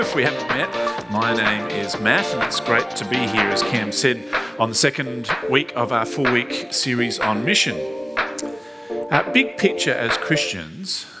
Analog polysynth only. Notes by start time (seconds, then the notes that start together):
0.01 C4 D#4 G4 A#4 D5
0.74 A#3 D4 F4 A4 D5
1.22 A#3 D4 F4 A4 D5
1.58 C4 D4 F4 A4 D5
1.93 C4 D4 F4 A4 D5
2.66 C4 D4 F4 A4 D5
3.14 A#3 D4 F4 G4 D5
3.50 A#3 D4 F4 G4 D5
3.85 A#3 D4 D#4 G4 C5
4.58 A#3 D4 F4 A4 D5
5.06 A#3 D4 F4 A4 D5
5.42 C4 D4 F4 A4 D5
5.77 C4 D4 F4 A4 D5
6.50 C4 D4 F4 A4 D5
6.98 A#3 D4 F4 G4 D5
7.34 A#3 D4 F4 G4 D5
7.70 A#3 D4 D#4 G4 C5
8.42 A#3 D4 F4 A4 D5
8.90 A#3 D4 F4 A4 D5
9.26 C4 D4 F4 A4 D5
9.61 C4 D4 F4 A4 D5
10.34 C4 D4 F4 A4 D5